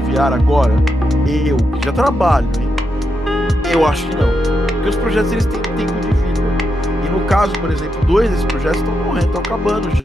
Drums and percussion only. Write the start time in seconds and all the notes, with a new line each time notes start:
0.16 cross-stick, closed hi-hat
0.40 kick
0.64 closed hi-hat
0.78 kick
0.88 finger snap, closed hi-hat
1.02 cross-stick
1.11 closed hi-hat
1.26 kick
1.59 kick, closed hi-hat
1.73 cross-stick
1.83 finger snap
1.97 kick
2.07 cross-stick, closed hi-hat
2.30 kick
2.54 closed hi-hat, cabasa
2.78 finger snap
3.02 closed hi-hat, cabasa
3.49 kick, closed hi-hat, cabasa
3.64 closed hi-hat
3.73 finger snap
3.88 kick
3.97 closed hi-hat, cabasa
4.12 closed hi-hat
4.21 kick
4.45 closed hi-hat, cabasa
4.69 finger snap
4.93 closed hi-hat, cabasa
5.40 kick, closed hi-hat, cabasa
5.55 cross-stick, closed hi-hat
5.64 finger snap
5.88 cross-stick, closed hi-hat, cabasa
6.03 closed hi-hat
6.12 kick
6.36 closed hi-hat, cabasa
6.60 finger snap
6.84 closed hi-hat, cabasa
7.31 kick, closed hi-hat, cabasa
7.45 closed hi-hat
7.54 finger snap
7.69 kick
7.78 closed hi-hat, cabasa
7.93 closed hi-hat
8.02 kick
8.26 closed hi-hat, cabasa
8.50 finger snap, closed hi-hat
8.74 finger snap, closed hi-hat, cabasa
9.21 kick, closed hi-hat, cabasa
9.36 cross-stick, closed hi-hat
9.45 finger snap
9.69 cross-stick, closed hi-hat, cabasa
9.83 closed hi-hat
9.93 kick